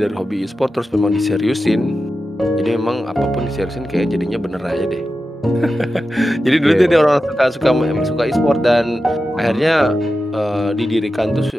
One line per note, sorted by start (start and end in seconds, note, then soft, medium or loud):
0.00 0.88 A#2 medium
0.00 0.88 A#3 soft
0.00 0.88 C#4 soft
0.00 0.94 F4 medium
0.00 2.35 C#5 medium
0.92 2.38 G#2 medium
1.65 2.39 F3 soft
1.65 2.39 G#3 soft
1.65 2.39 C#4 soft
2.40 3.16 G#2 soft
2.40 3.15 A#4 medium
2.40 3.17 C#5 medium
3.16 5.39 C#2 soft
3.16 4.66 G#4 soft
3.16 4.66 C#5 soft
3.16 4.73 F5 medium
3.94 5.40 F3 soft
3.94 5.40 G#3 soft
3.94 5.40 C#4 soft
4.70 5.41 F4 soft
4.70 5.41 G#4 soft
4.70 5.40 C#5 medium
5.43 7.58 A#2 soft
5.43 6.15 C#4 soft
5.43 6.50 F4 soft
5.43 6.50 A#4 medium
6.17 7.58 A#3 soft
6.17 7.58 C#4 soft
6.87 7.26 C5 medium
7.23 7.62 C#5 medium
7.61 9.76 D#2 medium
7.61 8.67 F#4 soft
7.61 8.33 A#4 soft
7.61 7.95 D#5 medium
7.97 8.35 D#5 medium
8.32 9.76 F#3 soft
8.32 9.76 A#3 soft
8.32 9.76 D#4 soft
8.32 9.05 A#4 soft
8.32 9.01 F5 medium
9.05 9.76 A#4 medium
9.05 9.76 D#5 medium
9.05 9.82 F#5 medium
9.79 10.51 G#2 medium
9.79 11.19 G#4 soft
9.79 11.19 D#5 medium
10.52 11.50 G#2 medium
11.20 11.28 D#5 soft
11.27 11.50 C3 soft
11.27 11.50 G#3 soft
11.27 11.50 D#4 soft
11.27 11.50 C#5 medium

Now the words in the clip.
dari hobi e-sport terus memang diseriusin. Jadi memang apa pun diseriusin kayaknya jadinya bener aja deh. Jadi dulu tuh Oke. dia orang suka suka suka e-sport dan Mhm. akhirnya, eee, didirikan tuh su